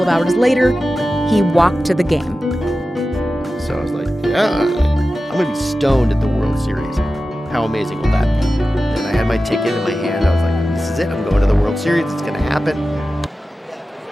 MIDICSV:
0, 0, Header, 1, 3, 480
1, 0, Start_track
1, 0, Tempo, 543478
1, 392, Time_signature, 4, 2, 24, 8
1, 11715, End_track
2, 0, Start_track
2, 0, Title_t, "Steel-string acoustic guitar"
2, 0, Program_c, 0, 25
2, 0, Note_on_c, 0, 38, 74
2, 0, Note_on_c, 0, 50, 59
2, 0, Note_on_c, 0, 54, 46
2, 0, Note_on_c, 0, 60, 46
2, 90, Note_on_c, 0, 62, 91
2, 211, Note_off_c, 0, 54, 0
2, 222, Note_on_c, 0, 54, 47
2, 227, Note_off_c, 0, 62, 0
2, 231, Note_on_c, 0, 65, 89
2, 374, Note_off_c, 0, 60, 0
2, 386, Note_off_c, 0, 38, 0
2, 391, Note_off_c, 0, 65, 0
2, 395, Note_on_c, 0, 43, 80
2, 397, Note_on_c, 0, 62, 88
2, 399, Note_off_c, 0, 54, 0
2, 535, Note_off_c, 0, 62, 0
2, 539, Note_on_c, 0, 65, 91
2, 704, Note_on_c, 0, 59, 47
2, 705, Note_off_c, 0, 65, 0
2, 713, Note_on_c, 0, 62, 90
2, 850, Note_off_c, 0, 62, 0
2, 860, Note_on_c, 0, 62, 93
2, 869, Note_off_c, 0, 50, 0
2, 881, Note_on_c, 0, 50, 58
2, 1173, Note_off_c, 0, 59, 0
2, 1176, Note_on_c, 0, 59, 42
2, 1346, Note_off_c, 0, 50, 0
2, 1356, Note_on_c, 0, 50, 63
2, 1813, Note_off_c, 0, 50, 0
2, 1824, Note_off_c, 0, 62, 0
2, 1824, Note_on_c, 0, 50, 53
2, 2124, Note_off_c, 0, 59, 0
2, 2134, Note_on_c, 0, 59, 51
2, 2288, Note_off_c, 0, 43, 0
2, 2291, Note_off_c, 0, 59, 0
2, 2306, Note_on_c, 0, 43, 78
2, 2311, Note_on_c, 0, 65, 53
2, 2607, Note_on_c, 0, 59, 51
2, 2761, Note_off_c, 0, 50, 0
2, 2771, Note_on_c, 0, 50, 62
2, 2783, Note_on_c, 0, 62, 48
2, 3071, Note_off_c, 0, 65, 0
2, 3081, Note_on_c, 0, 65, 48
2, 3253, Note_off_c, 0, 50, 0
2, 3253, Note_on_c, 0, 50, 57
2, 3730, Note_off_c, 0, 65, 0
2, 3740, Note_on_c, 0, 65, 96
2, 3744, Note_off_c, 0, 43, 0
2, 3747, Note_on_c, 0, 41, 68
2, 3894, Note_off_c, 0, 65, 0
2, 3897, Note_off_c, 0, 62, 0
2, 3897, Note_on_c, 0, 62, 100
2, 4043, Note_off_c, 0, 41, 0
2, 4046, Note_on_c, 0, 40, 66
2, 4059, Note_off_c, 0, 62, 0
2, 4062, Note_on_c, 0, 65, 97
2, 4197, Note_off_c, 0, 50, 0
2, 4205, Note_off_c, 0, 59, 0
2, 4207, Note_off_c, 0, 65, 0
2, 4211, Note_on_c, 0, 62, 101
2, 4226, Note_off_c, 0, 40, 0
2, 4229, Note_on_c, 0, 38, 77
2, 4378, Note_off_c, 0, 62, 0
2, 4381, Note_on_c, 0, 65, 89
2, 4527, Note_on_c, 0, 54, 54
2, 4544, Note_off_c, 0, 65, 0
2, 4550, Note_on_c, 0, 62, 104
2, 4689, Note_off_c, 0, 62, 0
2, 4700, Note_on_c, 0, 62, 99
2, 4716, Note_on_c, 0, 50, 63
2, 5193, Note_on_c, 0, 45, 56
2, 5492, Note_on_c, 0, 60, 48
2, 5662, Note_off_c, 0, 62, 0
2, 5666, Note_off_c, 0, 50, 0
2, 5669, Note_off_c, 0, 45, 0
2, 5677, Note_on_c, 0, 50, 58
2, 5964, Note_off_c, 0, 54, 0
2, 5977, Note_on_c, 0, 54, 56
2, 6128, Note_off_c, 0, 60, 0
2, 6143, Note_off_c, 0, 38, 0
2, 6153, Note_on_c, 0, 38, 77
2, 6158, Note_on_c, 0, 66, 50
2, 6446, Note_off_c, 0, 54, 0
2, 6456, Note_on_c, 0, 54, 50
2, 6613, Note_off_c, 0, 50, 0
2, 6624, Note_on_c, 0, 50, 67
2, 6914, Note_off_c, 0, 66, 0
2, 6925, Note_on_c, 0, 66, 46
2, 7087, Note_off_c, 0, 66, 0
2, 7098, Note_on_c, 0, 66, 114
2, 7103, Note_on_c, 0, 45, 55
2, 7262, Note_off_c, 0, 66, 0
2, 7265, Note_on_c, 0, 62, 86
2, 7408, Note_on_c, 0, 60, 45
2, 7433, Note_off_c, 0, 62, 0
2, 7433, Note_on_c, 0, 64, 96
2, 7577, Note_off_c, 0, 50, 0
2, 7585, Note_off_c, 0, 45, 0
2, 7587, Note_on_c, 0, 50, 59
2, 7589, Note_off_c, 0, 64, 0
2, 7593, Note_on_c, 0, 66, 75
2, 7741, Note_off_c, 0, 66, 0
2, 7745, Note_on_c, 0, 62, 95
2, 7912, Note_off_c, 0, 62, 0
2, 7912, Note_on_c, 0, 64, 95
2, 8048, Note_off_c, 0, 60, 0
2, 8064, Note_off_c, 0, 64, 0
2, 8067, Note_on_c, 0, 45, 82
2, 8067, Note_on_c, 0, 66, 112
2, 8068, Note_off_c, 0, 50, 0
2, 8071, Note_off_c, 0, 38, 0
2, 8075, Note_off_c, 0, 54, 0
2, 8225, Note_off_c, 0, 66, 0
2, 8228, Note_on_c, 0, 64, 74
2, 8372, Note_on_c, 0, 55, 51
2, 8388, Note_off_c, 0, 64, 0
2, 8407, Note_on_c, 0, 64, 111
2, 8532, Note_off_c, 0, 64, 0
2, 8532, Note_on_c, 0, 66, 110
2, 8552, Note_on_c, 0, 52, 61
2, 8711, Note_off_c, 0, 66, 0
2, 8711, Note_on_c, 0, 64, 85
2, 8855, Note_off_c, 0, 64, 0
2, 8862, Note_on_c, 0, 61, 45
2, 8866, Note_on_c, 0, 64, 90
2, 9007, Note_off_c, 0, 64, 0
2, 9017, Note_on_c, 0, 64, 97
2, 9029, Note_off_c, 0, 45, 0
2, 9034, Note_on_c, 0, 40, 58
2, 9507, Note_off_c, 0, 52, 0
2, 9518, Note_on_c, 0, 52, 54
2, 9811, Note_off_c, 0, 55, 0
2, 9829, Note_on_c, 0, 55, 53
2, 9972, Note_off_c, 0, 40, 0
2, 9973, Note_off_c, 0, 52, 0
2, 9978, Note_off_c, 0, 61, 0
2, 9980, Note_off_c, 0, 55, 0
2, 10000, Note_on_c, 0, 43, 73
2, 10009, Note_on_c, 0, 62, 54
2, 10300, Note_on_c, 0, 59, 55
2, 10467, Note_off_c, 0, 64, 0
2, 10477, Note_off_c, 0, 62, 0
2, 10479, Note_on_c, 0, 50, 67
2, 10481, Note_on_c, 0, 62, 51
2, 10793, Note_on_c, 0, 67, 49
2, 10950, Note_off_c, 0, 50, 0
2, 10960, Note_on_c, 0, 50, 54
2, 11264, Note_off_c, 0, 62, 0
2, 11268, Note_on_c, 0, 62, 48
2, 11438, Note_off_c, 0, 50, 0
2, 11449, Note_on_c, 0, 50, 62
2, 11715, Note_off_c, 0, 43, 0
2, 11715, Note_off_c, 0, 50, 0
2, 11715, Note_off_c, 0, 59, 0
2, 11715, Note_off_c, 0, 62, 0
2, 11715, Note_off_c, 0, 67, 0
2, 11715, End_track
3, 0, Start_track
3, 0, Title_t, "Upright bass"
3, 0, Program_c, 1, 32
3, 4231, Note_on_c, 1, 38, 92
3, 4471, Note_off_c, 1, 38, 0
3, 5203, Note_on_c, 1, 33, 91
3, 5982, Note_off_c, 1, 33, 0
3, 6152, Note_on_c, 1, 38, 89
3, 6392, Note_off_c, 1, 38, 0
3, 7106, Note_on_c, 1, 33, 79
3, 7893, Note_off_c, 1, 33, 0
3, 8069, Note_on_c, 1, 33, 97
3, 8311, Note_off_c, 1, 33, 0
3, 9038, Note_on_c, 1, 40, 91
3, 9822, Note_off_c, 1, 40, 0
3, 9987, Note_on_c, 1, 31, 101
3, 10232, Note_off_c, 1, 31, 0
3, 10945, Note_on_c, 1, 38, 82
3, 11715, Note_off_c, 1, 38, 0
3, 11715, End_track
0, 0, End_of_file